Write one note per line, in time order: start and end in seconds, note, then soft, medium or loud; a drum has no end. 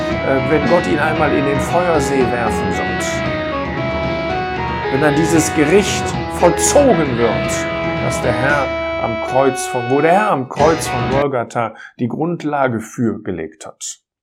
0.00 0.11 E3 medium
0.00 0.11 G#3 medium
0.00 0.11 B3 medium
0.00 0.12 D#4 medium
0.10 0.33 F#1 medium
0.10 0.89 F#2 medium
0.10 0.64 E4 medium
0.10 6.09 F#4 medium
0.10 0.88 A#4 medium
0.10 0.88 C#5 medium
0.10 0.88 A#5 medium
0.10 kick medium
0.10 floor tom medium
0.36 0.58 F#1 medium
0.36 1.15 F#3 medium
0.36 mid tom medium
0.51 floor tom medium
0.61 0.84 F#1 medium
0.61 0.89 C#4 medium
0.61 0.75 F#4 medium
0.65 snare medium
0.76 1.03 F#4 medium
0.76 floor tom medium
0.89 1.11 B1 medium
0.89 1.42 B2 medium
0.89 2.20 B4 medium
0.89 2.19 D#5 medium
0.89 2.19 B5 medium
0.89 kick medium
0.89 mid tom medium
1.03 1.16 E4 medium
1.03 mid tom medium
1.15 1.37 F#2 medium
1.15 1.68 F#3 medium
1.15 1.64 D#4 medium
1.15 floor tom medium
1.41 1.63 B1 medium
1.41 2.21 B2 medium
1.55 floor tom medium
1.66 1.88 B1 medium
1.66 2.46 F#3 medium
1.66 1.96 F#4 medium
1.66 mid tom medium
1.93 2.15 B1 medium
1.93 2.20 B3 medium
1.93 2.21 G#4 medium
1.93 floor tom medium
2.20 2.42 F#1 medium
2.20 3.51 F#2 medium
2.20 2.47 F#4 medium
2.20 4.28 A#4 medium
2.20 4.28 C#5 soft
2.20 4.28 A#5 medium
2.20 kick medium
2.20 floor tom medium
2.46 2.68 F#1 medium
2.46 3.23 F#3 medium
2.46 2.73 G#4 medium
2.46 floor tom medium
2.60 floor tom medium
2.72 3.15 E1 medium
2.72 4.03 C#4 medium
2.72 3.00 F#4 medium
2.87 floor tom medium
2.98 4.01 A#3 medium
2.98 3.17 E4 medium
3.13 mid tom medium
3.19 3.25 E4 medium
3.24 3.47 F#1 medium
3.24 3.75 F#3 medium
3.24 3.52 D#4 medium
3.24 kick medium
3.24 floor tom medium
3.51 3.73 C#2 medium
3.51 4.29 C#3 medium
3.51 3.64 C#4 medium
3.65 floor tom medium
3.76 3.99 F#1 medium
3.76 4.29 F#3 medium
3.76 4.31 E4 medium
3.76 mid tom medium
3.91 floor tom medium
4.02 4.25 C#2 medium
4.02 4.29 A#3 medium
4.02 floor tom medium
4.29 4.52 B1 medium
4.29 5.59 B2 medium
4.29 4.57 F#4 medium
4.29 8.45 B4 medium
4.29 6.11 D#5 medium
4.29 8.45 B5 medium
4.29 kick medium
4.29 floor tom medium
4.55 4.78 B1 medium
4.55 5.33 F#3 medium
4.55 4.84 A#4 medium
4.55 floor tom medium
4.68 floor tom medium
4.82 5.26 B1 medium
4.82 6.13 D#4 medium
4.82 5.37 G#4 medium
4.95 floor tom medium
5.08 6.13 B3 medium
5.21 mid tom medium
5.34 5.56 F#2 medium
5.34 5.85 F#3 medium
5.34 6.09 F#4 medium
5.34 kick loud
5.34 floor tom medium
5.60 5.82 B1 medium
5.60 6.12 B2 medium
5.74 floor tom medium
5.86 6.09 F#2 medium
5.86 6.13 F#3 medium
5.86 mid tom medium
6.01 floor tom medium
6.12 6.35 E1 medium
6.12 6.38 E3 medium
6.12 8.47 G#4 medium
6.12 8.47 E5 medium
6.12 kick medium
6.12 floor tom medium
6.39 6.61 E1 medium
6.39 7.69 E3 medium
6.39 6.55 G#4 medium
6.39 floor tom medium
6.56 6.75 G#4 medium
6.65 6.87 E1 medium
6.65 7.42 G#3 medium
6.65 floor tom medium
6.76 6.83 F#4 medium
6.76 floor tom medium
6.90 7.34 C#2 medium
6.90 8.22 E4 medium
6.90 7.01 E4 medium
7.05 floor tom medium
7.17 8.22 B3 medium
7.17 8.20 E4 medium
7.32 mid tom medium
7.43 7.66 E1 medium
7.43 7.96 G#3 medium
7.43 kick medium
7.43 floor tom medium
7.70 7.91 B1 medium
7.70 8.49 E3 medium
7.84 floor tom medium
7.95 8.17 E1 medium
7.95 8.49 G#3 medium
7.95 mid tom medium
8.10 floor tom medium
8.22 8.44 E1 medium
8.22 8.49 B3 medium
8.22 8.50 D#4 medium
8.22 floor tom medium
8.49 9.00 E4 medium
8.49 kick medium
8.49 crash medium
9.01 9.26 E4 medium
9.28 10.28 F#4 medium
10.56 10.82 B1 medium
10.56 11.09 B2 medium
10.56 11.22 F#4 medium
10.56 10.71 G#4 medium
10.56 11.22 B4 medium
10.56 11.22 D#5 medium
10.56 11.22 B5 medium
10.56 kick medium
10.56 floor tom medium
10.56 crash medium
10.56 shaker medium
10.85 11.08 B1 medium
10.85 11.22 F#3 medium
10.85 11.10 F#4 medium
10.85 shaker medium
10.99 floor tom medium
10.99 mid tom medium
11.10 11.22 B1 medium
11.10 11.22 B2 medium
11.10 kick loud
11.10 shaker medium
11.14 11.22 D#4 medium